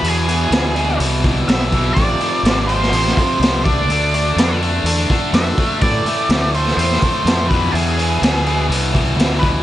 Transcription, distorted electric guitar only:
\new Staff \with { instrumentName = "Distorted electric guitar" } { \clef bass \time 4/4 \key e \phrygian \tempo 4 = 125 <e, b, e>8 <e, b, e>8 <e, b, e>8 <e, b, e>8 <e, b, e>8 <e, b, e>8 <e, b, e>8 <e, b, e>8 | <f, c f>8 <f, c f>8 <f, c f>8 <f, c f>8 <f, c f>8 <f, c f>8 <f, c f>8 <d a d'>8 | <d a d'>8 <d a d'>8 <d a d'>8 <d a d'>8 <d a d'>8 <d a d'>8 <d a d'>8 <d a d'>8 | <a, e a>8 <a, e a>8 <a, e a>8 <a, e a>8 <a, e a>8 <a, e a>8 <a, e a>8 <e, b, e>8 |
<e, b, e>8 <e, b, e>8 <e, b, e>8 <e, b, e>8 <e, b, e>8 <e, b, e>8 <e, b, e>8 <e, b, e>8 | }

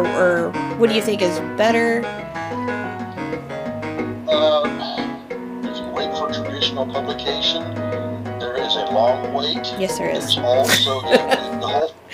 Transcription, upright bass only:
\new Staff \with { instrumentName = "Upright bass" } { \clef bass \time 4/4 \key gis \minor \tempo 4 = 183 gis,,4. dis,4. gis,,4~ | gis,,4. cis,4. gis,,4~ | gis,,4. dis,4. gis,,4 | gis,,8 r8 gis,,8 r8 cis,8 r8 cis,8 r8 |
r4. dis,4. gis,,4~ | gis,,4. cis,4 ais,,8 gis,,4~ | gis,,4. dis,4. gis,,4~ | gis,,4. cis,4 ais,,8 gis,,4~ |
gis,,4. dis,4. gis,,4 | }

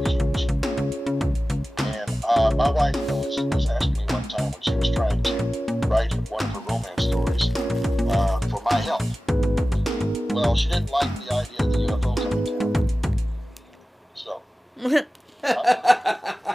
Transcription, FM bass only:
\new Staff \with { instrumentName = "FM bass" } { \clef bass \time 4/4 \key des \mixolydian \tempo 4 = 104 des,16 des,16 r16 des,16 r16 des,16 r16 des16 des,16 r16 des,16 r16 des,16 r16 ces,16 r16 | des,16 des,16 r16 des,16 r16 des,16 r16 des16 des,16 r16 des,16 r16 ces,16 r16 des,16 r16 | bes,,16 bes,,16 r16 bes,,16 r16 bes,,16 r16 bes,16 bes,,16 r16 bes,,16 r16 aes,,16 r16 bes,,16 r16 | bes,,16 bes,,16 r16 bes,,16 r16 bes,,16 r16 bes,16 bes,,16 r16 bes,,16 r16 aes,,16 r16 bes,,16 r16 |
aes,,16 aes,,16 r16 aes,,16 r16 aes,,16 r16 aes,16 aes,,16 r16 aes,,16 r16 ges,,16 r16 aes,,16 r16 | aes,,16 aes,,16 r16 aes,,16 r16 aes,,16 r16 aes,16 aes,,16 r16 aes,,16 r4 r16 | }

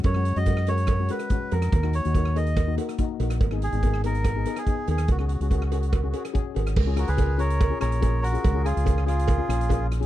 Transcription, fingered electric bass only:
\new Staff \with { instrumentName = "Fingered electric bass" } { \clef bass \time 4/4 \key cis \mixolydian \tempo 4 = 143 fis,8. fis,2 r8. eis,8 | dis,8. dis,2 r8. ais,,8 | gis,,8. gis,,2 r8. dis,8 | cis,8. cis,2 r8. gis,,8 |
cis,8. cis,4.~ cis,16 ais,,4. | cis,8. cis,4.~ cis,16 ais,,4. | }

